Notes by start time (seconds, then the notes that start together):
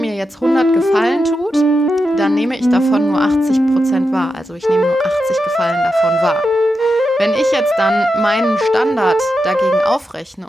0.42 E4
0.82 G4
0.98 F4
1.11 F4
1.17 E4
1.52 D4
1.88 F#4
2.05 E4
2.24 D4
2.60 B3
2.78 C4
2.96 D4
3.13 D4
3.49 C4
4.62 A4
4.83 C5
5.00 D5
5.20 C5
5.38 D5
5.55 E5
5.72 F5
5.91 E5
6.26 D5
6.44 A4
6.79 A#4
6.99 C5
7.05 C5 D5
7.17 D5
7.35 C5
7.54 D5
7.71 E5
7.89 F5
8.08 E5
8.44 D5
8.61 A4
8.99 A4
9.19 C5
9.37 D5
9.55 C5
9.72 D5
9.92 D#5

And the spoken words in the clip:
mir jetzt 100 Gefallen tut, dann nehme ich davon nur 80 Prozent wahr. Also ich nehme nur 80 Gefallen davon wahr. Wenn ich jetzt dann meinen Standard dagegen aufrechne